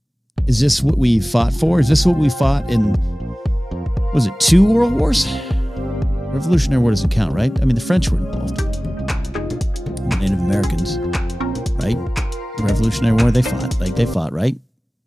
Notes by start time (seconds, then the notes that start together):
0.38 F1 F4, kick
0.78 C2
0.89 kick
1.06 G5
1.15 F1 C5
1.41 kick
1.66 C2
1.92 kick
2.43 A#1 A#4, kick
2.84 F2
2.94 F5, kick
3.20 A#1
3.24 C6
3.46 kick
3.71 F2
3.86 kick
3.97 kick
4.23 C4
4.48 C2, kick
4.89 G1
4.93 G4
4.99 kick
5.25 C2 D5
5.51 kick
5.76 G1
6.02 kick
6.53 C#2 C#4, kick
6.94 G#1 G#3
7.05 kick
7.30 C#2
7.47 D#5
7.56 kick
7.96 kick
8.07 kick
8.33 B1
8.58 F1 G#3 D#4 F4 G4, kick, closed hi-hat
8.73 closed hi-hat
8.85 high conga
8.99 C2
9.09 kick, clap, closed hi-hat
9.17 C5
9.25 G5, closed hi-hat
9.35 F1 G#3 D#4 G#4, clap
9.50 closed hi-hat, low conga
9.61 kick, closed hi-hat
9.76 closed hi-hat
9.86 C2, high conga, low conga
10.12 kick, clap, closed hi-hat
10.27 closed hi-hat
10.53 closed hi-hat, low conga
10.63 A#1 C4 C#4 G#4 A#4, kick, closed hi-hat
10.78 closed hi-hat
10.89 high conga
11.04 F2
11.14 kick, clap, closed hi-hat
11.30 closed hi-hat
11.39 A#1 C4 C#4 A#4 F5
11.45 C6
11.55 closed hi-hat, low conga
11.66 kick, closed hi-hat
11.81 closed hi-hat
11.91 F2, high conga, low conga
12.07 kick
12.17 kick, clap, closed hi-hat
12.32 closed hi-hat
12.43 C4
12.58 closed hi-hat, low conga
12.68 C2 D4 D#4 A#4, kick, closed hi-hat
12.83 closed hi-hat
12.94 G4, high conga
13.09 G1
13.19 kick, clap, closed hi-hat
13.35 D5, closed hi-hat
13.45 C2 D4 D#4 C5, clap
13.60 closed hi-hat, low conga
13.71 kick, closed hi-hat
13.86 closed hi-hat
13.96 G1, high conga, low conga